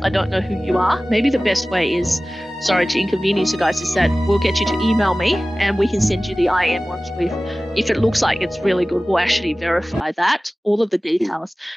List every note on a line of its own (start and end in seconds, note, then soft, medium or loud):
0.00 2.00 D#2 medium
0.00 2.03 B4 soft
0.00 1.99 D#5 soft
0.00 1.99 F#5 soft
0.05 0.58 G#1 medium
0.05 0.58 G#2 medium
0.05 1.35 F#5 medium
0.71 1.20 B3 soft
0.71 1.21 D#4 soft
0.71 1.21 F#4 soft
0.71 1.20 D#5 soft
0.71 4.62 F#6 soft
1.36 1.86 B3 soft
1.36 1.86 D#4 medium
1.36 1.87 F#4 soft
1.36 1.87 D#5 soft
1.36 2.03 B5 medium
2.02 2.55 D#2 medium
2.02 5.95 D#2 medium
2.02 5.99 F#4 soft
2.02 5.95 D#5 soft
2.02 5.94 F#5 medium
2.02 3.35 A#5 medium
2.68 3.18 A#3 medium
2.68 3.18 D#4 medium
2.68 3.18 F#4 medium
2.68 3.18 D#5 medium
3.35 3.85 A#3 medium
3.35 3.85 D#4 medium
3.35 3.85 F#4 medium
3.35 3.84 D#5 medium
3.35 4.01 D#6 medium
4.00 4.53 D#2 medium
4.00 5.33 B5 loud
4.67 5.16 A#3 medium
4.67 5.16 D#4 medium
4.67 5.17 F#4 medium
4.67 5.17 D#5 medium
4.67 8.58 D#6 soft
5.32 5.82 A#3 medium
5.32 5.82 D#4 medium
5.32 5.82 F#4 medium
5.32 5.82 D#5 medium
5.32 5.99 G#5 medium
5.98 6.51 G#1 medium
5.98 9.91 D#2 medium
5.98 6.52 G#2 medium
5.98 9.94 B4 medium
5.98 7.31 F#5 medium
5.98 9.91 G#5 medium
5.98 9.91 D#6 medium
6.65 7.14 B3 medium
6.65 7.14 D#4 medium
6.65 7.15 G#4 medium
6.65 7.14 D#5 medium
7.30 7.80 D#3 medium
7.30 7.80 B3 medium
7.30 7.80 G#4 soft
7.30 10.00 C#5 soft
7.30 7.80 D#5 soft
7.30 7.97 E5 medium
7.30 10.00 C#6 soft
7.96 8.49 G#1 medium
7.96 8.49 G#2 medium
7.96 9.27 D#5 medium
8.62 9.12 B3 soft
8.62 9.12 D#4 soft
8.62 9.12 G#4 soft
8.62 9.11 D#5 soft
9.27 9.77 B3 soft
9.27 9.77 D#4 soft
9.27 9.78 G#4 soft
9.27 9.78 D#5 soft
9.93 10.00 C#2 medium
9.93 10.00 C#3 medium
9.93 10.00 G#3 medium
9.93 10.00 C#4 medium
9.93 10.00 E4 medium
9.93 10.00 C#5 medium
9.93 10.00 G#5 medium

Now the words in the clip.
I don't know who you are. Maybe the best way is sorry to inconvenience you guys, is that we'll get you to email me and we can send you the IM once we've, if it looks like it's really good, we'll actually verify that, all of the details,